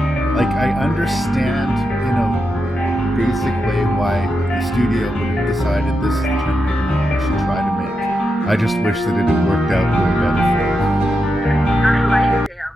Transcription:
Already playing: D2 C3 G3 C4 D4 D#4 G4 D5
0.16 C2 D5
0.26 G3 C4 D4 G4
0.37 G1 G2 D3 G3 A#3 D4 G4
0.59 G3
0.81 G1 A#3
0.90 G3 A#3 D4 G4
1.03 G4
1.13 G3 A#3 D4 G4
1.25 G1 A#3
1.45 G3 A#3 D4 F4 G4
1.58 G4
1.67 G#1 G3 A#3 D4 G4
1.90 G1 G4
1.99 G3 A#3 D4 G4
2.12 G1 A#3
2.32 F1 F3 G#3 C4 F4 G4
2.55 F1 G#3
2.64 C4 F4 G4
2.76 G4
2.86 C4 F4 G4
2.98 G1 G#3
3.18 G#3 C4 F4 G4
3.40 F1 G#3 C4 F4 G4
3.63 A#1 G4
3.72 C4 F4 G4
3.85 G1 G#3
4.06 F1 F3 G#3 C4 F4 G4
4.28 F1 G#3
4.39 C4 F4 G4
4.50 F4
4.60 C4 F4 G4
4.72 G1 G#3
4.93 G#3 C4 F4 G4
5.04 G4
5.15 F1 G#3 C4 F4 G4
5.37 A#1 F4
5.48 C4 F4 G4
5.59 C2 C3 D#3 G3 C4 D4 G4
5.80 C3
6.02 C2 D#4
6.13 G3 C4 D4 G4
6.24 D5
6.34 G3 C4 D4 G4
6.46 C2 D#4
6.67 G3 C4 D4 G4 D5
6.88 D2 G3 C4 D4 D#4 G4
7.11 C2 D5
7.21 G3 C4 D4 G4
7.31 G1 G2 D3 G3 A#3 G4 A#4
7.54 G3
7.76 A#3
7.86 G3 A#3 G4 A#4
7.98 G4
8.08 G3 A#3 G4 A#4
8.20 A#3
8.40 A#2 F3 A#3 F4 A#4
8.62 F3 A#3 F4 A#4
8.85 F4
8.93 F3 A#3 F4 A#4
9.06 A#3
9.27 D#2 D#3 F3 A#3 D#4 F4 G4
9.38 A#3 F4 G4
9.49 D#4
9.71 A#1 A#3
9.91 G1 F3 A#3 F4 G4
10.15 A#3
10.35 F3 A#3 F4 G4
10.57 F3 A#3 F4 G4
10.78 G1 G2 G3 A#3 D4 G4
11.00 G2 D3 G3 A#3 D4 G4
11.11 G3 A#3 D4 G4
11.23 D4
11.45 D2 A#3
11.65 A#1 G3 A#3 D4 G4
11.88 A#3
12.08 G3 A#3 D4 G4
12.30 G3 A#3 D4 G4

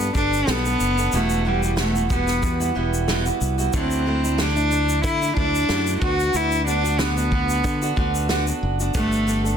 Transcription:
Already playing: B3
0.00 B3 D4 A4, shaker
0.14 G1 G3 B3 D4 A4, kick, shaker
0.33 shaker
0.47 B1 G3 B3 D4 A4, snare, shaker
0.65 B3 D4 A4, shaker
0.80 F#1, shaker
0.98 B3 D4 A4, shaker
1.12 E1 E2 B2 G3 A3 B3 E4 F#4, shaker
1.30 shaker
1.45 G3 B3 E4 F#4
1.63 G3 B3 E4 F#4, shaker
1.77 E2 B2 G3 A3 B3 E4 F#4, snare, shaker
1.95 G3 B3 E4 F#4, shaker
2.10 G3 B3 E4 F#4, kick, shaker
2.28 snare, shaker
2.43 E2, kick, shaker
2.60 G3 B3 E4 F#4, shaker
2.75 E1 G3 B3 E4 F#4
2.94 shaker
3.08 E2 B2 G3 B3 E4 F#4, snare, shaker
3.26 G3 B3 E4 F#4, shaker
3.41 C2, shaker
3.58 G3 B3 E4 F#4, shaker
3.73 D2 D3 F#3 A3 C4 D4 E4, kick, shaker
3.91 shaker
4.06 F#3 A3 D4 E4
4.24 A3 D4 E4, shaker
4.38 D3 F#3 A3 D4 E4, snare, shaker
4.56 A3 D4 E4, shaker
4.71 F#3 A3 D4 E4, shaker
4.89 shaker
5.04 D3 E4, kick, shaker
5.21 A3 D4 E4, shaker
5.36 D2 F#3 A3 D4 E4, kick
5.55 shaker
5.69 F#2 D3 F#3 A3 D4 E4, snare, shaker
5.87 shaker
6.01 D2 D3 B3 D4 F#4, kick
6.20 shaker
6.34 D2 E4, shaker
6.52 shaker
6.66 D3 B3 D4 F#4, shaker
6.83 B3 D4 F#4, shaker
6.98 D3 B3 D4 F#4, snare, shaker
7.16 B3 D4 F#4, shaker
7.31 D3 B3 D4 F#4, kick
7.49 shaker
7.64 D3, kick, shaker
7.82 B3 D4 F#4, shaker
7.96 D2 D3 B3 D4 F#4, kick
8.15 shaker
8.29 D3 B3 D4 F#4, snare, shaker
8.47 B3 D4 F#4, shaker
8.63 F#1
8.80 B3 D4 F#4, shaker
8.94 G1 G3 A3 B3 D4 A4, kick, shaker
9.12 shaker
9.26 G3 B3 D4 A4, shaker
9.44 B3 D4 A4, shaker

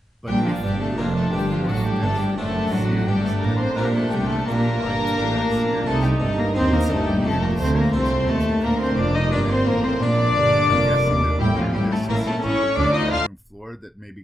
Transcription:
0.27 A#1 A#2 G3 D4 G4 G5
0.45 F3 F4 F5
0.63 G1 G2 G3 G4 G5
0.81 A3 A4 A5
0.97 F1 F2 A#3 D4 F4 A#4 A#5
1.14 A3 A4 A5
1.32 G1 G2 G3 G4 G5
1.50 F3 F4 F5
1.67 A1 A2 F#3 D4 F#4 F#5
1.85 G3 G4 G5
2.02 G1 G2 A3 A4 A5
2.20 G3 G4 G5
2.36 F#1 F#2 A3 C4 D4 F#4 A4 A5
2.70 A1 A2 F#3 F#4 F#5
3.06 G1 G2 G3 D4 G4 G5
3.24 A3 A4 A5
3.42 A1 A2 A#3 A#4 A#5
3.58 C4 C5 C6
3.75 A#1 A#2 A#3 D4 G4 A#4 A#5
3.79 A#3
3.94 A3 A4 A5
4.10 C2 C3 G3 G4 G5
4.28 A3 A4 A5
4.44 A#1 A#2 D4 A#4 A#5
4.48 A#3 D4 G4
4.82 G1 G2
5.17 A1 A2 A#3 D4 G4
5.51 A#1 A#2
5.85 C2 C3 A3 D#4 A4 A5
6.04 G3 G4 G5
6.20 G1 G2 A3 A4 A5
6.38 A#3 A#4 A#5
6.55 D#2 C4 D#4 G4 C5 C6
6.72 A#3 A#4 A#5
6.89 G1 G2 A3 A4 A5
7.07 G3 G4 G5
7.23 F1 F2 A3 A4 A5
7.41 A#3 A#4 A#5
7.58 D2 C5 C6
7.63 C4
7.76 A#3 A#4 A#5
7.92 C2 A3 C4 F4 A4 C5 C6
7.96 C4
8.27 D#2 A3 A4 A5
8.62 D2 A#3 A#4 A#5
8.79 C4 C5 C6
8.97 F1 F2 D4 D5 D6
9.14 D#4 D#5 D#6
9.31 G1 G2 A#3 D4 F4 A#4 D5 D6
9.49 C4 C5 C6
9.67 A1 A2 A#3 A#4 A#5
9.84 C4 C5 C6
10.01 A#1 A#2 A#3 D4 F4 A#4 D5 D6
10.36 G1 G2
10.70 F1 F2 A#3 F4 A#4
11.05 D#2
11.39 A1 A2 G3 E4 G4 G5
11.57 F3 C#4 F4 F5
11.74 A1 A2 G3 E4 G4 G5
11.92 A3 C#4 A4 A5
12.09 A1 A2 A#3 C#4 E4 A4 A#4 A#5
12.26 A3 C#4 A4 A5
12.42 A1 A2 C#4 E4 C#5 C#6
12.61 C#4
12.77 D2 D4 D5 D6
12.94 D#4 F4 D#5 D#6
13.11 D2 D4 F4 F5 F6

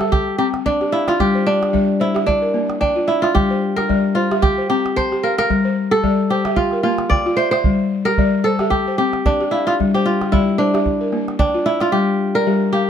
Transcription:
Already playing: A4 C5
0.00 G4 E5, calabash click
0.12 G4, calabash thump, calabash click
0.28 calabash click
0.38 C4 G4
0.54 calabash click
0.66 D4 A5, calabash thump
0.81 G4, calabash click
0.92 E4 F5
1.08 F4 F5, calabash click
1.20 G3 G4, calabash thump
1.35 C5
1.47 D4, calabash click
1.61 G4, calabash click
1.73 G3 D5, calabash thump
2.00 E4 C5
2.14 G4 E5, calabash click
2.27 D4, calabash thump
2.42 A#4
2.54 A#3
2.70 calabash click
2.81 D4 G5, calabash thump
2.96 F4
3.08 E4 E5, calabash click
3.22 F4 E5, calabash click
3.35 G3 G4, calabash thump
3.50 C5
3.76 G4 A#4, calabash click
3.89 G3 D5, calabash thump
4.15 F4 C5
4.31 G4 E5, calabash click
4.42 G4, calabash thump, calabash click
4.58 C5, calabash click
4.70 C4 G4
4.86 calabash click
4.96 C5 A5, calabash thump
5.12 G4, calabash click
5.23 A#4 F5
5.38 A#4 F5, calabash click
5.50 G3, calabash thump
5.65 C5
5.91 G4 A4, calabash click
6.04 G3 D5, calabash thump
6.30 G4 C5
6.45 G4 E5, calabash click
6.56 F4, calabash thump, calabash click
6.71 A#4, calabash click
6.83 A#3 F4
6.98 calabash click
7.10 D5 G5, calabash thump
7.26 F4, calabash click
7.37 C5 E5
7.51 C5 E5, calabash click
7.64 G3, calabash thump
8.05 G4 A#4, calabash click
8.18 G3 D5, calabash thump
8.44 A4 C5
8.59 G4 E5, calabash click
8.70 G4, calabash thump, calabash click
8.86 C5, calabash click
8.98 C4 G4
9.13 calabash click
9.26 D4 A5, calabash thump
9.40 G4, calabash click
9.51 E4 F5
9.67 F4 F5, calabash click
9.80 G3, calabash thump
9.94 G4 C5
10.06 F4
10.21 G4, calabash click
10.32 G3 E4 D5, calabash thump
10.58 D4 C5
10.74 G4 E5, calabash click
10.86 calabash thump
11.01 A#4
11.12 A#3, calabash click
11.28 calabash click
11.39 D4 G5, calabash thump, calabash click
11.54 F4
11.66 E4 E5, calabash click
11.81 F4 E5, calabash click
11.92 G3 G4
12.35 A#4 D5
12.47 G3 G4
12.73 G4 F5

